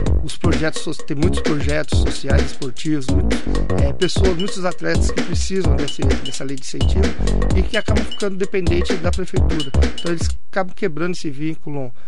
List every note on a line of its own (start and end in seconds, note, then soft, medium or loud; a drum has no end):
0.06 0.17 F#1 loud
0.06 kick loud
0.06 closed hi-hat medium
0.29 open hi-hat loud
0.44 0.50 C#2 medium
0.44 kick loud
0.44 closed hi-hat medium
0.53 snare loud
0.53 closed hi-hat medium
0.76 cross-stick medium
0.76 open hi-hat loud
0.99 cross-stick soft
0.99 closed hi-hat medium
1.22 1.33 C#2 loud
1.22 kick loud
1.22 open hi-hat loud
1.37 cross-stick medium
1.46 snare loud
1.46 closed hi-hat medium
1.60 kick medium
1.69 open hi-hat loud
1.84 closed hi-hat soft
1.92 2.03 F#1 loud
1.92 kick loud
1.92 closed hi-hat medium
2.07 snare medium
2.15 open hi-hat loud
2.30 2.36 C#2 medium
2.30 kick loud
2.30 closed hi-hat medium
2.39 snare loud
2.39 closed hi-hat medium
2.53 open hi-hat medium
2.62 open hi-hat loud
2.77 closed hi-hat soft
2.85 closed hi-hat medium
3.08 3.19 F#2 loud
3.08 kick loud
3.08 open hi-hat loud
3.23 3.29 A1 loud
3.32 snare loud
3.32 closed hi-hat medium
3.46 3.62 F#1 medium
3.55 cross-stick medium
3.55 open hi-hat loud
3.70 3.76 F#2 loud
3.70 cross-stick medium
3.70 closed hi-hat soft
3.78 3.89 B1 loud
3.78 kick loud
3.78 closed hi-hat medium
4.02 open hi-hat loud
4.02 claves medium
4.16 4.22 F#1 medium
4.16 kick loud
4.16 closed hi-hat medium
4.25 snare loud
4.25 closed hi-hat medium
4.39 claves medium
4.48 cross-stick medium
4.48 open hi-hat loud
4.71 cross-stick soft
4.71 closed hi-hat medium
4.95 5.05 F#1 loud
4.95 kick loud
4.95 open hi-hat loud
5.09 cross-stick medium
5.18 snare loud
5.18 closed hi-hat medium
5.32 kick medium
5.41 open hi-hat loud
5.56 closed hi-hat soft
5.64 5.75 B1 loud
5.64 kick loud
5.64 closed hi-hat medium
5.79 snare medium
5.88 open hi-hat loud
5.88 claves medium
6.02 6.08 F#1 medium
6.02 kick loud
6.02 closed hi-hat medium
6.11 snare loud
6.11 closed hi-hat medium
6.25 open hi-hat medium
6.25 claves medium
6.34 open hi-hat loud
6.49 closed hi-hat soft
6.57 closed hi-hat medium
6.81 6.91 F#1 loud
6.81 kick loud
6.81 open hi-hat loud
6.81 claves medium
6.95 7.02 D2 loud
7.04 snare loud
7.04 closed hi-hat medium
7.19 7.47 F#1 medium
7.27 cross-stick medium
7.27 open hi-hat loud
7.42 cross-stick medium
7.42 closed hi-hat soft
7.50 7.61 F#1 loud
7.50 kick loud
7.50 closed hi-hat medium
7.74 open hi-hat loud
7.74 claves medium
7.88 7.94 C#2 medium
7.88 kick loud
7.88 closed hi-hat medium
7.97 snare loud
7.97 closed hi-hat medium
8.11 claves medium
8.20 open hi-hat loud
8.44 cross-stick soft
8.44 closed hi-hat medium
8.67 8.77 C#2 loud
8.67 kick loud
8.67 open hi-hat loud
8.81 cross-stick medium
8.90 snare loud
8.90 closed hi-hat medium
9.04 kick medium
9.13 open hi-hat loud
9.28 closed hi-hat soft
9.36 9.47 F#1 loud
9.36 kick loud
9.36 closed hi-hat medium
9.51 snare medium
9.60 open hi-hat loud
9.60 claves medium
9.74 9.81 C#2 medium
9.74 kick loud
9.74 closed hi-hat medium
9.83 snare loud
9.83 closed hi-hat medium
9.98 open hi-hat medium
9.98 claves medium
10.06 cross-stick medium
10.06 open hi-hat loud
10.21 kick medium
10.21 closed hi-hat soft
10.30 closed hi-hat medium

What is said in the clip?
os projetos tem muitos projetos sociais esportivos muitos é, pessoas muitos atletas que precisam desse, dessa lei de incentivo e que acabam ficando dependentes da prefeitura então eles acabam quebrando esse vínculo